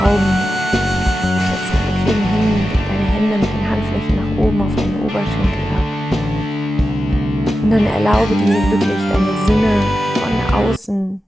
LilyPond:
<<
  \new Staff \with { instrumentName = "Harmonica" } { \time 4/4 \key d \mixolydian \tempo 4 = 89 fis''2.~ fis''8 r8 | r1 | r1 | r8 bes''8 g''16 f''16 d''8 b'2 | }
  \new Staff \with { instrumentName = "Distorted electric guitar" } { \time 4/4 \key d \mixolydian <fis a d' fis'>8. <a d' fis'>16 <fis a d' fis'>8 <fis a d' fis'>8 <fis a d' fis'>16 <a d' fis'>16 <fis a d' fis'>8 <fis a d' fis'>8. <a d' fis'>16 | <d a d'>2.~ <d a d'>8 <d a d'>8 | <d a d'>2.~ <d a d'>8 <d a d'>8 | g,4 g8 d8 b8 g8 b8 c8 | }
  \new Staff \with { instrumentName = "Fingered electric bass" } { \clef bass \time 4/4 \key d \mixolydian fis,,8 r8 fis,,8 r16 fis,8 r16 fis,,8. a,,8. | fis,,8 r8 fis,,4 fis,,8. fis,,8 r8 a,,16 | fis,,8 r8 a,,8 r8 c,4~ c,16 fis,,8 r16 | g,,16 g,4.~ g,16 g,,16 g,,8 r8 b,,16 c,8 | }
  \new DrumStaff \with { instrumentName = "Drums" } \drummode { \time 4/4 <hho bd>8 hho8 <hho sn>16 sn16 <hho bd>8 hho8 <hho bd>8 <hho sn>8 hho8 | <hho bd>8 bd8 <hho sn>4 <hho bd>8 bd8 <hho sn>4 | <hho bd>8 bd8 <hho sn>4 <hho bd>8 bd8 <hho sn>4 | <cymc bd>8 cymr16 bd16 <cymr sn>8 <bd cymr>8 <bd cymr>8 cymr8 <cymr sn>8 <bd cymr>8 | }
>>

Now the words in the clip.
Augen, setz dich bequem hin, leg deine Hände mit den Handflächen nach oben auf deine Oberschenkel ab. Und dann erlaube dir wirklich deine Sinne von außen